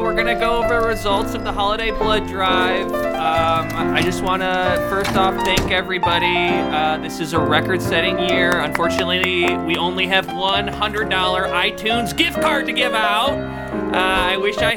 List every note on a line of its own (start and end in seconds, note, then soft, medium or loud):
0.00 0.60 F3 soft
0.00 0.61 A3 soft
0.00 0.61 F4 soft
0.05 0.18 E5 soft
0.18 0.30 D5 medium
0.28 0.40 F5 soft
0.40 0.52 E5 medium
0.51 0.63 F5 medium
0.62 1.09 G2 soft
0.62 1.91 E5 medium
1.09 1.99 A#3 soft
1.09 1.99 C4 soft
1.09 1.99 E4 soft
1.89 2.02 C5 soft
2.01 2.47 F2 soft
2.01 2.48 A4 medium
2.47 3.32 A3 soft
2.47 3.32 C4 soft
2.47 3.32 F4 medium
2.47 2.60 C5 medium
2.58 2.71 A#4 medium
2.71 2.94 C5 medium
2.93 3.04 D5 medium
3.04 3.15 E5 medium
3.14 3.25 G5 medium
3.25 3.35 F5 medium
3.35 3.78 A1 medium
3.35 4.45 E5 medium
3.79 4.63 F3 medium
3.79 4.63 C4 medium
3.79 4.63 F4 medium
4.65 5.13 A#1 soft
4.65 5.40 D5 medium
5.15 6.02 G3 soft
5.15 6.02 A#3 soft
5.15 6.03 F4 medium
5.38 6.05 A#5 medium
6.03 6.48 A#1 medium
6.03 6.15 A5 medium
6.13 6.25 A#5 medium
6.24 6.37 A5 medium
6.35 6.48 F5 medium
6.48 7.32 G3 soft
6.48 7.32 C4 soft
6.48 7.32 E4 medium
6.48 7.14 G5 medium
7.34 7.82 A1 soft
7.34 7.79 A3 soft
7.34 7.80 C4 soft
7.34 7.80 F4 soft
7.34 7.95 C5 medium
7.84 8.33 A#1 soft
7.84 8.30 G3 soft
7.84 8.31 D4 soft
7.84 8.31 F4 soft
7.95 8.08 E5 soft
8.06 8.20 D5 medium
8.18 8.32 F5 soft
8.29 8.84 C2 soft
8.29 8.82 G3 soft
8.29 8.82 C4 soft
8.29 8.82 A#4 soft
8.29 8.82 E5 medium
8.83 9.43 F2 soft
8.83 9.44 E5 medium
9.42 10.51 F3 soft
9.42 10.51 C4 soft
9.42 10.51 A4 soft
9.42 10.02 F5 soft
10.28 10.54 G5 medium
10.53 11.00 C#2 soft
10.53 11.25 F5 medium
11.00 11.89 F3 soft
11.00 11.89 C#4 soft
11.00 11.89 G#4 soft
11.23 11.48 D#5 medium
11.45 11.91 C#5 medium
11.90 12.36 C#2 soft
11.90 12.36 F5 medium
12.35 13.23 G3 soft
12.35 13.23 A#3 soft
12.35 13.23 D#4 soft
12.35 12.82 D#5 medium
12.81 13.04 C#5 medium
13.03 13.26 F5 medium
13.25 13.71 C2 soft
13.25 13.95 D#5 medium
13.72 14.55 F#3 soft
13.72 14.56 G#3 soft
13.72 14.56 D#4 soft
13.94 14.17 C#5 medium
14.16 14.59 C5 medium
14.58 14.70 C#2 medium
14.58 14.70 D#5 medium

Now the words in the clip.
we're gonna go over results of the holiday blood drive. Um, I just want to first off thank everybody. Uh, this is a record-setting year. Unfortunately, we only have one hundred dollar iTunes gift card to give out. Uh, I wish I